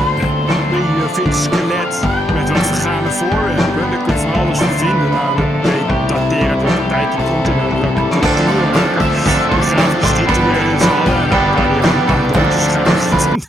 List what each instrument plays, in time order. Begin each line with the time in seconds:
Already playing: picked electric bass D2, overdriven electric guitar D3 D4 F4 A4
0.00 lead electric guitar C5
0.22 picked electric bass D2, clean electric guitar C4, kick
0.46 overdriven electric guitar D3 D4 F4 A4, snare, open hi-hat
0.51 lead electric guitar C5
0.72 overdriven electric guitar D4 F4 A4, lead electric guitar D5
0.97 overdriven electric guitar D3 D4 F4 A4, clean electric guitar F3, open hi-hat
1.25 picked electric bass D3, clean electric guitar D4, kick
1.50 overdriven electric guitar D3 D4 F4 A4, clean electric guitar F3, snare, open hi-hat
1.76 clean electric guitar C4, overdriven electric guitar D4 F4 A4
1.80 lead electric guitar F5
2.01 picked electric bass G1, overdriven electric guitar G2 D3 G3 B3 D4 G4, lead electric guitar G5, kick, open hi-hat
2.29 picked electric bass G1, clean electric guitar B3, kick
2.53 overdriven electric guitar G3 B3 D4 G4, clean electric guitar A4, lead electric guitar G5, snare, open hi-hat
2.79 overdriven electric guitar G3 B3 D4 G4
3.04 overdriven electric guitar G3 B3 D4 G4, open hi-hat
3.31 picked electric bass G1, clean electric guitar D4, kick
3.56 overdriven electric guitar G2 D3 G3 B3 D4 G4, snare, open hi-hat
3.82 overdriven electric guitar G3 B3 D4 G4
4.07 picked electric bass D2, overdriven electric guitar D3 A3 D4 F4, lead electric guitar A4, kick, open hi-hat
4.33 picked electric bass D2, clean electric guitar C4, kick
4.58 overdriven electric guitar D3 A3 D4 F4, clean electric guitar A4, lead electric guitar C5, snare, open hi-hat
4.84 overdriven electric guitar A3 D4 F4, lead electric guitar B4
5.10 overdriven electric guitar D3 A3 D4 F4, clean electric guitar F3, open hi-hat
5.36 picked electric bass D3, clean electric guitar D4, lead electric guitar A4, kick
5.62 overdriven electric guitar D3 A3 D4 F4, clean electric guitar F3, snare, open hi-hat
5.87 picked electric bass C2, overdriven electric guitar C3 E3 A3 C4 E4, lead electric guitar G4, kick
6.13 overdriven electric guitar C3 E3 A3 C4, lead electric guitar E4, open hi-hat
6.17 overdriven electric guitar E4
6.41 picked electric bass C2, clean electric guitar G3, kick
6.64 overdriven electric guitar E3 A3 C4, lead electric guitar G4, clean electric guitar A4, snare, open hi-hat
6.69 overdriven electric guitar E4
6.91 overdriven electric guitar A3 C4 E4
7.16 picked electric bass C2, overdriven electric guitar C3 E3 G3 C4 E4, lead electric guitar A4, open hi-hat
7.45 picked electric bass C2, clean electric guitar E4, kick
7.68 overdriven electric guitar C3 E3 G3 C4, kick
7.72 overdriven electric guitar E4
7.84 kick
7.94 overdriven electric guitar G3 C4 E4, lead electric guitar A4, kick
8.11 snare
8.21 picked electric bass D2, overdriven electric guitar D3 A3 D4 F4 A4, clean electric guitar F3 C4, transistor combo organ F4 C5 A5 D6, kick, crash, tambourine
8.36 snare
8.46 overdriven electric guitar F4 A4, lead electric guitar D5, tambourine, crash
8.50 clean electric guitar C4, overdriven electric guitar D4
8.72 clean electric guitar F3 C4, overdriven electric guitar A3 D4 F4 A4, lead electric guitar F5, snare, tambourine, crash
8.96 overdriven electric guitar D3 A3 D4 F4 A4, lead electric guitar E5, kick, tambourine, crash
9.00 picked electric bass D2
9.23 picked electric bass D2, clean electric guitar D3 F3, overdriven electric guitar A3 D4 F4 A4, kick, crash
9.27 clean electric guitar C4, tambourine
9.49 picked electric bass D2, overdriven electric guitar D3 A3 D4 F4 A4, lead electric guitar D5, kick, crash
9.54 clean electric guitar C4
9.75 clean electric guitar F3 C4, overdriven electric guitar A3 D4 F4 A4, snare, tambourine, crash
10.01 picked electric bass A1, overdriven electric guitar D4 F4 A4, lead electric guitar C5, kick, tambourine, crash
10.05 clean electric guitar C4
10.27 picked electric bass G1, overdriven electric guitar G3 B3 D4 B4, clean electric guitar A4, transistor combo organ B4 G5, kick, tambourine, crash
10.31 lead electric guitar B4
10.52 overdriven electric guitar B3 D4 B4, clean electric guitar A4, tambourine, crash
10.57 lead electric guitar A4
10.78 overdriven electric guitar G3 B3 D4 B4, snare, tambourine, crash
10.82 clean electric guitar A4, lead electric guitar B4
11.03 picked electric bass E1, overdriven electric guitar G3 B3 D4 B4, kick, snare, tambourine, crash
11.08 lead electric guitar G4
11.29 picked electric bass G1, overdriven electric guitar G3 B3 D4 B4, kick, tambourine, crash
11.34 clean electric guitar A4
11.55 picked electric bass G1, overdriven electric guitar B3 D4 B4, clean electric guitar A4, kick, crash
11.59 overdriven electric guitar G3
11.82 overdriven electric guitar G3 B3 D4 B4, clean electric guitar A4, snare, tambourine, crash
12.07 picked electric bass C2, overdriven electric guitar B3 B4, clean electric guitar A4, kick, tambourine, crash
12.12 overdriven electric guitar D4
12.33 picked electric bass D2, overdriven electric guitar D3 D4, clean electric guitar F3 C4, transistor combo organ C5 F5, kick, tambourine, crash
12.38 overdriven electric guitar F4 A4
12.48 snare
12.60 clean electric guitar C4, overdriven electric guitar D4 F4 A4, tambourine, crash
12.85 overdriven electric guitar D3 D4 F4 A4, clean electric guitar F3 C4, snare, tambourine, crash
13.11 picked electric bass D2, overdriven electric guitar D3 D4 F4 A4, lead electric guitar B4, kick, snare, tambourine, crash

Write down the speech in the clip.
Nee. Je vindt een skelet met wat vergane voorwerpen. Daar kun je van alles van vinden. Namelijk weet dateren uit welke tijd die komt. En welke cultuur en welke begrafenisrituelen ze hadden. En waar die aan, aan dood is gegaan.